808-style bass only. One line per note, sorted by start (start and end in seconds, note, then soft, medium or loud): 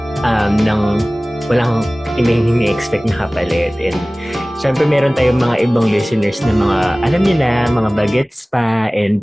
0.00 0.12 D2 medium
0.17 1.80 D2 medium
1.84 3.05 D2 medium
3.09 3.46 D2 loud
3.51 4.72 D2 loud
5.17 5.37 D2 medium
6.42 6.79 D2 loud
6.84 8.24 D2 loud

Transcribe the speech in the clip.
um, ng walang ini-expect na kapalit. And syempre meron tayong mga ibang listeners na mga, alam niyo na, mga bagets pa and